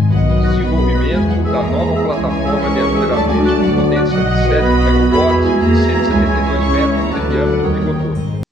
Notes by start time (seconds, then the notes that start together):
0.09 B1 D#3 F#3 B3 F#4 B4 D#5 F#5
0.27 F#3 B4 D#5 F#5
0.43 F#4 B4 D#5 F#6
0.60 B1 D#3 F#3 B3 F#4 B4 D#5 B5
0.78 G#4 B4 D#5
0.94 F#4 B4 D#5 F#6
1.10 E2 B2 E3 G#3 E4 G#4 E5 G#5
1.28 F#3 G#4 E5 F#5
1.44 G#3 G#4 E5 G#5 E6
1.61 E2 A#3 G#4 E5 A#5
1.79 G#4 E5
1.95 G#4 E5 E6
2.11 C#2 E3 G#3 C#4 E4 G#4 C#5 E5 G#5
2.29 G#3 G#4 E5 G#5
2.45 G#4 E5 E6
2.60 C#2 E3 G#3 C#4 E4 G#4 A#4 E5 C#6
2.77 G#4 E5
2.94 G#4 E5 E6
3.10 D2 D3 F#3 A3 D4 F#4 D5 A5
3.28 G#3 F#4 D5 G#5
3.44 A3 F#4 D5 A5 F#6
3.61 D2 D3 F#3 D4 F#4 D5 F#5
3.78 F#4 D5
3.94 F#4 D5 F#6
4.10 B1 F#3 F#4 D#5 F#5 F#6
4.26 F#3 F#4 D#5 F#5
4.43 D#3 F#3 B3 F#4 D#5
4.60 B1 B3 F#4 B4 D#5 B5
4.77 F#4 D#5
4.93 D#3 F#3 B3 F#4 D#5
5.10 E2 B3 G#4 E5 B5 G#6
5.27 B3 G#4 E5 B5
5.44 E3 G#3 B3 E4 G#4 E5 G#5
5.60 E2 A#3 G#4 E5 A#5
5.77 G#4 E5
5.93 E3 G#3 B3 E4 G#4 E5
6.09 C#2 E3 G#3 C#4 E4 G#4 C#5 E5 G#5
6.26 G#3 G#4 E5 G#5
6.44 G#4 E5
6.60 C#2 E3 G#3 C#4 E4 G#4 E5 C#6
6.78 G#4 E5
6.94 A#3 G#4 E5 A#5
7.10 D2 D3 F#3 A3 F#4 A4 B4 D5 A5 F#6
7.30 F#4 D5
7.45 F#3 F#4 D5 F#5
7.62 D#2 D#3 G3 A#3 C#4 D#4 A#4 C#5 G5 D#6
7.80 A#4 C#5
7.98 A#4 C#5
8.14 G#1 G#2 C4 D#4 D#5, triangle
8.31 G#3 C4 C5